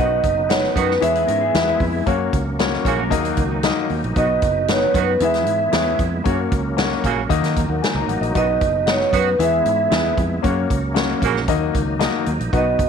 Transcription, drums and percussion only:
0.23 kick medium
0.23 closed hi-hat medium
0.50 snare loud
0.50 closed hi-hat medium
0.64 snare soft
0.76 kick medium
0.76 closed hi-hat medium
0.91 snare soft
1.02 closed hi-hat medium
1.15 closed hi-hat medium
1.28 closed hi-hat medium
1.55 snare medium
1.55 closed hi-hat medium
1.80 kick medium
1.80 open hi-hat soft
2.06 kick medium
2.06 closed hi-hat medium
2.33 kick medium
2.33 closed hi-hat medium
2.59 snare loud
2.59 closed hi-hat medium
2.73 snare soft
2.85 kick medium
2.85 closed hi-hat medium
3.11 kick medium
3.11 closed hi-hat medium
3.25 closed hi-hat medium
3.37 kick medium
3.37 closed hi-hat medium
3.63 snare medium
3.63 closed hi-hat medium
3.89 open hi-hat soft
4.04 closed hi-hat soft
4.16 kick medium
4.16 closed hi-hat medium
4.42 kick medium
4.42 closed hi-hat medium
4.68 snare loud
4.68 closed hi-hat medium
4.94 kick medium
4.94 closed hi-hat medium
5.20 closed hi-hat medium
5.34 snare soft
5.34 closed hi-hat medium
5.46 closed hi-hat medium
5.73 snare loud
5.73 closed hi-hat medium
5.99 kick medium
5.99 closed hi-hat medium
6.25 kick medium
6.25 closed hi-hat medium
6.52 kick medium
6.52 closed hi-hat medium
6.78 snare loud
6.78 closed hi-hat medium
6.92 snare soft
7.04 kick medium
7.04 closed hi-hat medium
7.30 kick medium
7.30 closed hi-hat loud
7.44 snare soft
7.44 closed hi-hat medium
7.56 kick medium
7.56 closed hi-hat medium
7.84 snare medium
7.84 closed hi-hat medium
8.09 closed hi-hat medium
8.23 closed hi-hat soft
8.35 kick medium
8.35 closed hi-hat medium
8.61 kick medium
8.61 closed hi-hat medium
8.87 snare loud
8.87 closed hi-hat medium
9.01 snare soft
9.13 kick medium
9.13 closed hi-hat medium
9.40 closed hi-hat medium
9.66 closed hi-hat medium
9.92 snare loud
9.92 closed hi-hat medium
10.18 kick medium
10.18 closed hi-hat medium
10.44 kick medium
10.44 closed hi-hat medium
10.70 kick medium
10.70 closed hi-hat medium
10.96 snare loud
10.96 closed hi-hat medium
11.22 kick medium
11.22 closed hi-hat medium
11.36 snare soft
11.48 kick medium
11.48 closed hi-hat medium
11.75 kick medium
11.75 closed hi-hat medium
12.00 snare medium
12.00 closed hi-hat medium
12.26 closed hi-hat medium
12.40 closed hi-hat soft
12.53 kick medium
12.53 closed hi-hat medium
12.79 kick medium
12.79 closed hi-hat medium

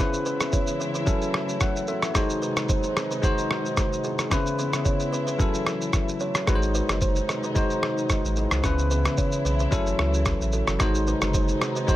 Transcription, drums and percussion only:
0.14 shaker medium
0.26 shaker medium
0.40 cross-stick medium
0.40 shaker medium
0.52 kick medium
0.52 shaker medium
0.67 shaker medium
0.80 shaker medium
0.95 shaker medium
1.07 kick loud
1.07 shaker medium
1.22 shaker soft
1.34 cross-stick medium
1.49 shaker soft
1.60 kick medium
1.60 cross-stick medium
1.60 shaker medium
1.76 shaker medium
1.87 shaker soft
2.02 cross-stick medium
2.02 shaker soft
2.15 kick loud
2.15 cross-stick medium
2.15 shaker medium
2.30 shaker medium
2.42 shaker medium
2.57 cross-stick loud
2.57 shaker medium
2.69 kick medium
2.69 shaker medium
2.83 shaker medium
2.97 cross-stick loud
2.97 shaker medium
3.11 shaker soft
3.23 kick loud
3.23 shaker medium
3.38 shaker medium
3.51 cross-stick medium
3.65 shaker soft
3.77 kick loud
3.77 cross-stick medium
3.77 shaker medium
3.93 shaker medium
4.04 shaker soft
4.19 cross-stick medium
4.19 shaker medium
4.31 kick loud
4.31 cross-stick medium
4.31 shaker medium
4.46 shaker medium
4.59 shaker medium
4.73 cross-stick loud
4.73 shaker medium
4.85 kick medium
4.85 shaker medium
5.00 shaker medium
5.13 shaker medium
5.27 shaker soft
5.39 kick loud
5.39 shaker medium
5.54 shaker medium
5.67 cross-stick medium
5.67 shaker soft
5.81 shaker soft
5.93 kick medium
5.93 cross-stick medium
5.93 shaker medium
6.09 shaker medium
6.20 shaker soft
6.35 cross-stick medium
6.35 shaker soft
6.47 kick loud
6.47 cross-stick medium
6.47 shaker medium
6.62 shaker soft
6.74 shaker medium
6.89 cross-stick loud
6.89 shaker medium
7.01 kick medium
7.01 shaker medium
7.16 shaker medium
7.29 cross-stick medium
7.29 shaker medium
7.43 shaker soft
7.55 kick loud
7.55 shaker medium
7.70 shaker soft
7.83 cross-stick medium
7.98 shaker soft
8.09 kick medium
8.09 cross-stick medium
8.09 shaker medium
8.25 shaker medium
8.36 shaker soft
8.51 cross-stick medium
8.51 shaker soft
8.64 kick loud
8.64 cross-stick medium
8.64 shaker medium
8.78 shaker medium
8.91 shaker medium
9.05 cross-stick loud
9.05 shaker medium
9.17 kick medium
9.17 shaker medium
9.32 shaker medium
9.45 shaker medium
9.59 shaker soft
9.72 kick loud
9.72 shaker medium
9.87 shaker medium
9.99 cross-stick medium
10.14 shaker soft
10.25 kick medium
10.25 cross-stick medium
10.25 shaker medium
10.41 shaker medium
10.52 shaker soft
10.67 cross-stick medium
10.67 shaker medium
10.80 kick loud
10.80 cross-stick medium
10.80 shaker medium
10.95 shaker medium
11.07 shaker medium
11.22 cross-stick loud
11.22 shaker medium
11.34 kick medium
11.34 shaker medium
11.48 shaker medium
11.62 cross-stick medium
11.62 shaker medium
11.76 shaker soft
11.88 kick loud
11.88 shaker medium

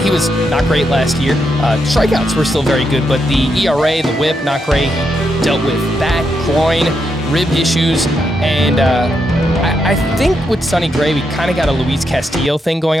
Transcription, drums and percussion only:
0.32 open hi-hat medium
0.59 kick loud
0.59 open hi-hat medium
1.02 open hi-hat medium
1.27 snare loud
1.27 open hi-hat medium
1.71 open hi-hat medium
1.97 kick loud
1.97 open hi-hat medium
2.38 open hi-hat medium
2.65 snare loud
2.65 open hi-hat medium
3.08 open hi-hat medium
3.34 kick loud
3.34 open hi-hat medium
3.76 open hi-hat medium
4.02 snare loud
4.02 open hi-hat medium
4.45 open hi-hat medium
4.71 kick loud
4.71 crash loud
5.14 open hi-hat medium
5.40 snare loud
5.40 open hi-hat medium
5.83 open hi-hat medium
6.09 kick loud
6.09 open hi-hat medium
6.53 snare soft
6.53 open hi-hat medium
6.80 snare loud
6.80 open hi-hat medium
7.22 open hi-hat medium
7.50 snare medium
7.93 snare medium
8.06 snare medium
8.16 high tom medium
8.59 high tom medium
8.74 mid tom medium
8.86 mid tom medium
9.29 mid tom medium
9.43 mid tom medium
9.55 mid tom loud
9.98 floor tom loud
10.11 floor tom loud
10.25 kick loud
10.25 ride loud
10.67 ride medium
10.93 snare loud
10.93 ride medium
11.36 ride medium
11.63 kick loud
11.63 ride medium
12.06 ride medium
12.32 snare loud
12.32 ride medium

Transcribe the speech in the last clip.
he was not great last year. Uh, strikeouts were still very good, but the ERA, the whip, not great. He dealt with back, groin, rib issues, and uh, I, I think with Sonny Gray, we kind of got a Luis Castillo thing going